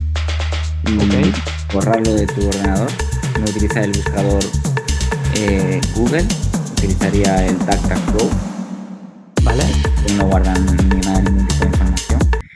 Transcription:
Already playing: D#2
0.16 snare, shaker
0.28 snare, shaker
0.40 snare, shaker
0.52 snare, shaker
0.63 shaker
0.86 snare, shaker
0.99 snare, shaker
1.10 snare, shaker
1.23 snare, shaker
1.34 snare, shaker
1.46 snare, shaker
1.58 shaker
1.69 snare
1.81 mid tom, shaker
1.94 cross-stick, shaker
2.05 D2, open hi-hat, shaker
2.17 D2, shaker
2.28 cross-stick, snare, mid tom, shaker
2.41 D2, closed hi-hat, shaker
2.52 snare, open hi-hat, shaker
2.64 D2, cross-stick, shaker
2.76 mid tom, shaker
2.88 snare, shaker
2.99 D2, cross-stick, open hi-hat, shaker
3.12 C2, shaker
3.23 snare, mid tom, shaker
3.35 D2, cross-stick, snare, shaker
3.47 open hi-hat, shaker
3.59 D2, shaker
3.70 cross-stick, mid tom, shaker
3.83 shaker
3.94 D2, open hi-hat, shaker
4.06 D2, cross-stick, shaker
4.17 snare, mid tom, shaker
4.30 D2, shaker
4.41 open hi-hat, shaker
4.53 D2, shaker
4.65 mid tom, shaker
4.77 cross-stick, shaker
4.88 D2, open hi-hat, shaker
5.00 C2, snare, open hi-hat, shaker
5.11 cross-stick, snare, mid tom, shaker
5.24 D2, snare, shaker
5.35 snare, open hi-hat, shaker
5.48 D2, cross-stick, snare, shaker
5.59 mid tom, shaker
5.72 shaker
5.83 G1, open hi-hat, mid tom, shaker
5.95 G1, shaker
6.06 snare, mid tom, shaker
6.19 G1, closed hi-hat, shaker
6.30 open hi-hat, mid tom, shaker
6.42 G1, shaker
6.53 mid tom, shaker
6.66 shaker
6.77 G1, open hi-hat, mid tom, shaker
6.90 F1, shaker
7.01 snare, mid tom, shaker
7.13 G1, snare, shaker
7.25 open hi-hat, mid tom, shaker
7.37 G1, snare, shaker
7.48 mid tom, shaker
7.61 mid tom, shaker
7.72 G1, open hi-hat, mid tom, shaker
7.84 G1, mid tom, shaker
7.96 snare, mid tom, shaker
8.08 G1, mid tom, shaker
8.19 open hi-hat, mid tom, shaker
8.31 G1, mid tom, shaker
9.37 kick, crash, shaker
9.50 cross-stick, shaker
9.61 D2, open hi-hat, shaker
9.73 D2, shaker
9.85 kick, cross-stick, snare, shaker
9.96 D2, closed hi-hat, shaker
10.08 snare, open hi-hat, shaker
10.20 D2, cross-stick, shaker
10.32 kick, shaker
10.44 snare, shaker
10.55 D2, cross-stick, open hi-hat, shaker
10.68 D2, shaker
10.78 kick, snare, shaker
10.91 D1, cross-stick, snare, shaker
11.03 open hi-hat, shaker
11.15 A1, shaker
11.26 kick, cross-stick, shaker
11.39 shaker
11.50 D2, open hi-hat, shaker
11.62 D2, cross-stick, shaker
11.73 kick, snare, shaker
11.86 D2, shaker
11.97 open hi-hat, shaker
12.09 D2, shaker
12.21 kick, shaker
12.33 cross-stick, shaker

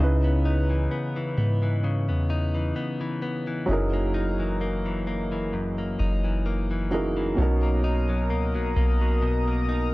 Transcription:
Already playing: C#3
0.00 C#2 C#3 C#4 D#4 E4 B4
0.24 B3
0.45 D#4
0.70 E3
0.91 B3
1.16 E3
1.38 G#2 B3
1.63 E3
1.84 C#3
2.09 E2 B3
2.30 D#4
2.55 E3
2.76 B3
3.01 E3
3.22 B3
3.47 E3
3.66 F#1 F#2 F#3 C#4 D#4 E4
3.71 G#4 A#4
3.93 A#3
4.14 D#4
4.40 E3
4.61 A#3
4.86 E3
5.07 A#3
5.32 E3
5.53 F#2
5.78 A#3
5.99 F#1 D#4
6.25 E3
6.46 A#3
6.71 E3
6.91 F#3 A#3 C#4 D#4 E4 G#4 A#4
7.17 E3
7.35 B1 B2 F#3 C#4 A#4 A#5 D#6
7.40 D#4 A#4
7.63 A#3
7.84 D#4
8.09 F#3
8.30 C#2 A#3
8.55 B1 F#3
8.76 B1 A#3
9.01 F#3
9.22 B2
9.47 A#3
9.69 D#4

